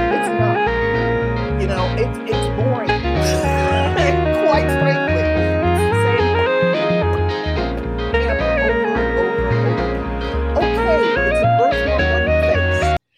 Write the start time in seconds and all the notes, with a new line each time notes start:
Already playing: C#3 G#3 A#3 C4 F4
0.00 C#4 G#4 C5
0.10 C#3 G#3 A#3 C4 C#4 F4 G#4 C5
0.27 F4, muted clean electric guitar stroke
0.39 A#2, muted clean electric guitar stroke
0.55 G#4, muted clean electric guitar stroke
0.66 A#1 C#4 G#4 A#4 C5
0.81 G#1 C#4 G#4 C#5
0.92 A#1 C#3 G#3 A#3 C4 C#4 E4 G#4 C5
1.00 F4
1.09 muted clean electric guitar stroke
1.21 A#1, muted clean electric guitar stroke
1.36 C#4 G#4 C5
1.50 C#2, muted clean electric guitar stroke
1.66 muted clean electric guitar stroke
1.77 A#1 C#4 G#4 C5
1.94 muted clean electric guitar stroke
2.20 muted clean electric guitar stroke
2.31 A#1 C#3 G#3 A#3 C4 C#4 G#4 C5
2.48 muted clean electric guitar stroke
2.60 A#2, muted clean electric guitar stroke
2.75 muted clean electric guitar stroke
2.87 A#1 C#4 G#4 C5
3.03 C#2 C#4 F4 G#4 C#5
3.14 D#2 D#3 F#3 A#3 C#4 D#4 F#4 A#4 C#5
3.31 muted clean electric guitar stroke
3.43 D#2 C#4, muted clean electric guitar stroke
3.58 F#4 A#4 C#5
3.71 F2, muted clean electric guitar stroke
3.86 F#4, muted clean electric guitar stroke
3.98 D#2 F4 F#4 A#4 C#5
4.14 muted clean electric guitar stroke
4.25 D#4
4.41 muted clean electric guitar stroke
4.53 D#2 D#3 F#3 A#3 C#4 F4 F#4 A#4 C#5
4.60 F#4
4.68 C#4, muted clean electric guitar stroke
4.81 D#3, muted clean electric guitar stroke
4.96 muted clean electric guitar stroke
5.07 F2 D#4 F#4 A#4 C#5
5.24 D#2 F#4 A#4 D#5
5.35 F2 D#3 F3 G#3 C4 D#4 F4 G#4 C5
5.51 muted clean electric guitar stroke
5.63 F2 F4, muted clean electric guitar stroke
5.78 D#4 G#4 C5
5.92 G#2 A#4, muted clean electric guitar stroke
6.06 muted clean electric guitar stroke
6.18 F2 D#4 G#4 C5
6.33 A#4, muted clean electric guitar stroke
6.46 C5, muted clean electric guitar stroke
6.61 F3, muted clean electric guitar stroke
6.73 D#3 F3 G#3 C4 D#4 E4 G#4 C5 D#5
6.81 F4
6.89 F3 D#4 G#4 C5
7.01 F2 G#4, muted clean electric guitar stroke
7.17 F2, muted clean electric guitar stroke
7.29 D#4 G#4 C5
7.44 D#2 D#4 G#4 D#5
7.55 A#1 C3 C#3 G#3 A#3 C4 C#4 F4 G#4 C5
7.63 C#3
7.71 muted clean electric guitar stroke
7.83 A#1, muted clean electric guitar stroke
7.99 C#4 G#4 C5
8.12 C#2 A#4, muted clean electric guitar stroke
8.27 C#5, muted clean electric guitar stroke
8.39 A#1 C#4 G#4 C5 D#5
8.55 C#5, muted clean electric guitar stroke
8.69 A#4
8.83 G#4, muted clean electric guitar stroke
8.94 A#1 C#3 G#3 A#3 C4 C#4 F4 G#4 A#4 C5
9.11 muted clean electric guitar stroke
9.23 muted clean electric guitar stroke
9.38 A#1, muted clean electric guitar stroke
9.50 A#2 C#4 G#4 C5
9.66 C#4 G#4 C#5
9.77 A#1 C#3 G#3 A#3 C4 C#4 F4 G#4 C5
9.93 muted clean electric guitar stroke
10.05 A#1, muted clean electric guitar stroke
10.21 C#4 G#4 C5
10.33 C#2, muted clean electric guitar stroke
10.50 muted clean electric guitar stroke
10.61 A#1 C#4 G#4 C5
10.76 A#4, muted clean electric guitar stroke
10.88 muted clean electric guitar stroke
11.03 C#4 G#4 C5
11.15 A#1 C#3 G#3 A#3 C4 F4 C#5, muted clean electric guitar stroke
11.31 D#5, muted clean electric guitar stroke
11.43 A#2 F5, muted clean electric guitar stroke
11.59 muted clean electric guitar stroke
11.71 A#1 C#4 G#4 C5 C#5
11.86 C#2 C#4 G#4 C#5 D#5
11.98 D#2 D#3 F#3 A#3 C#4 F#4 A#4 C#5
12.14 muted clean electric guitar stroke
12.27 D#2 D#5, muted clean electric guitar stroke
12.42 F#4 A#4 C#5 D#5
12.54 F2 C#5, muted clean electric guitar stroke
12.70 muted clean electric guitar stroke
12.81 D#2 F#4 A#4 C#5 F5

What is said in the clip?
It's enough. You know, it's it's boring. Quite frankly, it's the same hammer over and over and over again. Okay, it's a birthmark on your face.